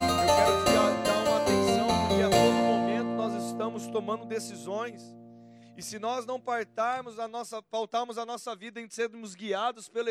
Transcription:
0.00 0.64 F2 medium
0.00 0.13 C4 medium
0.08 0.27 A#4 medium
0.08 0.18 D#5 medium
0.18 0.27 F5 medium
0.28 0.52 D4 medium
0.28 0.46 A4 medium
0.28 0.37 D#5 medium
0.37 0.46 F5 medium
0.46 0.65 G4 medium
0.46 0.65 D#5 medium
0.66 1.44 A2 medium
0.66 0.91 C4 medium
0.66 2.29 F4 medium
0.66 0.91 D5 medium
1.05 1.25 D#4 medium
1.05 2.29 C5 medium
1.26 1.45 D4 medium
1.46 1.73 G2 medium
1.46 1.67 C4 medium
1.67 1.88 A#3 medium
1.89 2.16 F2 medium
1.89 2.10 A3 medium
2.10 2.32 G3 medium
2.32 6.92 A#2 medium
2.32 6.92 F3 medium
2.32 6.95 A#3 medium
2.32 6.95 D4 medium
2.32 6.92 F4 medium
2.32 6.92 D5 medium

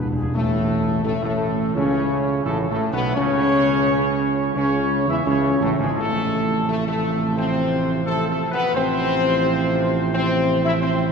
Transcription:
0.00 0.14 B3 medium
0.05 0.11 E2 loud
0.12 0.20 E2 loud
0.12 0.24 G#3 medium
0.17 0.33 G#4 medium
0.22 0.29 E2 loud
0.34 1.01 A1 medium
0.34 1.01 A2 medium
0.34 1.01 A3 loud
0.34 1.04 A4 medium
1.05 1.13 A1 medium
1.05 1.20 A2 medium
1.05 1.21 A3 loud
1.05 1.13 A4 medium
1.21 1.72 A1 medium
1.21 1.71 A2 medium
1.21 1.73 A3 medium
1.21 1.72 A4 medium
1.75 2.41 C#2 medium
1.75 2.42 C#3 medium
1.75 2.43 C#4 loud
1.75 2.46 C#5 medium
2.45 2.67 A1 medium
2.45 2.67 A2 medium
2.45 2.57 A3 medium
2.45 2.56 A4 medium
2.69 2.80 A1 medium
2.69 2.92 A2 medium
2.69 2.92 A3 medium
2.69 2.79 A4 medium
2.92 3.18 B1 medium
2.92 3.05 B2 medium
2.92 3.15 B3 loud
2.92 3.14 B4 medium
3.14 4.55 C#2 loud
3.14 4.52 C#3 loud
3.14 4.51 C#4 loud
3.14 4.50 C#5 loud
4.54 5.09 C#2 medium
4.54 5.04 C#3 medium
4.54 5.05 C#4 loud
4.54 5.04 C#5 loud
5.07 5.25 E2 medium
5.07 5.26 E3 medium
5.07 5.16 E4 loud
5.07 5.26 E5 medium
5.26 5.58 C#2 loud
5.26 5.59 C#3 medium
5.26 5.58 C#4 medium
5.26 5.59 C#5 medium
5.60 5.77 A1 medium
5.60 5.78 A2 medium
5.60 5.69 A3 loud
5.60 5.70 A4 medium
5.78 5.95 G#1 medium
5.78 5.86 G#2 medium
5.78 5.95 G#4 medium
5.83 5.97 G#3 medium
5.96 8.56 A1 medium
5.96 6.97 A2 loud
5.96 8.70 C3 medium
5.96 8.70 F3 medium
5.96 6.64 A3 loud
5.96 6.63 A4 loud
6.68 6.84 A3 loud
6.68 6.75 A4 medium
6.85 7.33 A3 loud
6.85 7.32 A4 medium
7.36 8.01 C4 loud
7.36 8.00 C5 medium
8.05 8.27 A3 medium
8.05 8.26 A4 loud
8.28 8.51 A3 loud
8.28 8.49 A4 medium
8.51 8.73 B3 loud
8.51 8.72 B4 loud
8.72 11.11 A1 medium
8.72 11.11 C3 medium
8.72 11.11 F3 medium
8.72 10.08 C5 loud
8.77 10.10 C4 loud
10.13 10.61 C4 loud
10.13 10.61 C5 loud
10.64 10.72 E4 loud
10.64 10.81 E5 medium
10.81 11.11 C4 loud
10.81 11.11 C5 medium

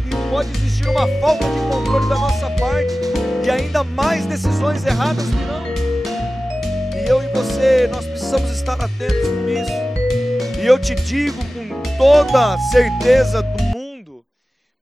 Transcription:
0.11 0.53 A#1 medium
0.11 0.37 C4 medium
0.11 0.37 C#4 medium
0.11 0.37 F4 medium
0.11 0.38 G#4 medium
0.11 0.38 A#4 medium
0.11 kick soft
0.11 ride medium
0.40 snare soft
0.54 0.96 G#1 medium
0.54 kick soft
0.54 hi-hat pedal medium
0.54 ride medium
0.83 0.99 C5 medium
0.83 ride medium
0.98 1.25 G1 medium
0.98 1.27 C#5 medium
0.98 kick soft
0.98 ride medium
1.27 1.41 E5 medium
1.27 muted upright bass stroke soft
1.27 snare medium
1.40 1.83 A#1 medium
1.40 1.84 A#3 medium
1.40 1.84 C#4 medium
1.40 1.84 D#4 medium
1.40 1.84 G4 medium
1.40 1.84 A#4 medium
1.40 1.70 G5 medium
1.40 kick soft
1.40 hi-hat pedal medium
1.40 ride medium
1.55 snare soft
1.70 1.86 A#5 loud
1.70 snare soft
1.84 2.27 G#1 medium
1.84 2.11 G#3 medium
1.84 2.11 C4 medium
1.84 2.11 D#4 medium
1.84 2.12 G4 medium
1.84 2.12 A#4 medium
1.84 2.14 C6 loud
1.84 kick soft
1.84 ride medium
2.00 snare soft
2.14 2.28 G#5 medium
2.14 snare soft
2.28 2.70 D#2 medium
2.28 2.57 D#5 medium
2.28 kick soft
2.28 hi-hat pedal medium
2.28 ride medium
2.57 3.55 B4 medium
2.57 kick medium
2.57 ride medium
2.72 3.14 F2 medium
2.72 kick soft
2.87 snare soft
3.01 snare soft
3.13 3.57 D2 medium
3.13 3.58 G3 medium
3.13 3.58 C4 medium
3.13 3.58 D#4 medium
3.13 3.58 F4 medium
3.13 3.58 A4 medium
3.13 kick soft
3.13 hi-hat pedal medium
3.13 ride medium
3.44 ride soft
3.58 4.00 E2 medium
3.58 kick soft
3.58 ride medium
4.00 4.44 F#2 loud
4.00 4.27 G#3 medium
4.00 4.27 A#3 medium
4.00 4.27 C#4 medium
4.00 4.27 E4 medium
4.00 4.27 G#4 medium
4.00 kick soft
4.00 hi-hat pedal medium
4.00 ride medium
4.44 4.87 G2 medium
4.44 4.70 G3 medium
4.44 4.71 A#3 medium
4.44 4.71 C#4 medium
4.44 4.71 D#4 medium
4.44 4.71 A#4 medium
4.60 high tom medium
4.75 high tom medium
4.89 5.31 A#2 medium
4.89 snare medium
4.89 hi-hat pedal medium
5.04 snare medium
5.18 snare medium
5.32 5.74 D#2 medium
5.32 6.54 F#3 medium
5.32 6.55 A#3 soft
5.32 6.55 C#4 soft
5.32 6.55 F4 medium
5.32 kick medium
5.32 crash medium
5.65 6.04 A#4 medium
5.76 6.03 C#2 medium
5.76 kick soft
5.76 hi-hat pedal medium
5.76 ride medium
6.04 6.46 F5 medium
6.04 muted upright bass stroke soft
6.04 snare medium
6.04 ride medium
6.19 6.61 A#1 medium
6.50 6.94 D#5 medium
6.63 7.05 F#1 medium
6.63 kick soft
6.63 hi-hat pedal medium
6.63 ride medium
6.92 8.62 C#5 medium
6.92 ride soft
7.06 7.48 A#1 medium
7.06 kick soft
7.06 ride medium
7.33 7.89 G#3 medium
7.33 7.90 A#3 medium
7.33 7.90 C#4 medium
7.33 7.90 E4 medium
7.33 snare medium
7.33 ride soft
7.49 7.92 C#2 medium
7.49 kick soft
7.49 hi-hat pedal medium
7.49 ride medium
7.78 ride soft
7.92 8.35 D#2 medium
7.92 kick soft
7.92 ride medium
8.21 8.34 G3 medium
8.21 8.35 A#3 medium
8.21 8.35 C#4 medium
8.21 8.35 F4 medium
8.36 8.79 C#2 medium
8.36 kick soft
8.36 hi-hat pedal medium
8.36 ride medium
8.66 ride soft
8.80 9.22 G#2 medium
8.80 kick soft
8.80 ride medium
9.00 9.09 G#4 medium
9.09 9.51 A#4 medium
9.09 kick medium
9.09 ride medium
9.22 9.65 F#2 medium
9.22 9.90 A#3 medium
9.22 9.90 B3 medium
9.22 9.90 D#4 medium
9.22 9.90 F#4 medium
9.22 hi-hat pedal medium
9.56 9.62 F5 medium
9.67 10.09 G#2 medium
9.67 9.81 D#5 medium
9.67 kick soft
9.67 ride medium
9.96 10.36 B4 medium
9.96 kick soft
10.10 10.53 A#2 medium
10.10 kick soft
10.10 hi-hat pedal medium
10.10 ride medium
10.40 10.94 C#5 medium
10.40 snare soft
10.40 ride soft
10.54 10.96 F#2 medium
10.54 kick soft
10.54 ride medium
10.83 kick soft
10.83 ride soft
10.97 11.39 D#2 medium
10.97 kick soft
10.97 hi-hat pedal medium
10.97 ride medium
11.27 snare soft
11.27 ride soft
11.41 11.83 E2 medium
11.41 kick soft
11.41 ride medium
11.70 11.83 A#3 medium
11.70 11.83 C#4 medium
11.70 11.83 E4 medium
11.70 11.84 G#4 medium
11.84 12.26 C#2 medium
11.84 12.12 E5 medium
11.84 kick soft
11.84 hi-hat pedal medium
11.84 ride medium
12.00 snare soft
12.12 12.26 C#4 medium
12.12 12.26 D#4 soft
12.12 12.26 F#4 medium
12.12 12.26 B4 medium
12.12 12.28 F#5 medium
12.12 snare soft
12.12 ride soft
12.28 12.70 B1 medium
12.28 12.97 G#5 loud
12.28 kick soft
12.28 ride medium
12.71 13.13 A#1 medium
12.71 kick soft
12.71 hi-hat pedal medium
12.71 ride medium
13.00 13.54 D#5 medium
13.00 snare medium
13.00 ride medium
13.14 13.57 G#1 medium
13.58 13.73 F#1 medium
13.58 13.73 F5 medium
13.58 kick soft
13.58 hi-hat pedal medium
13.58 ride medium

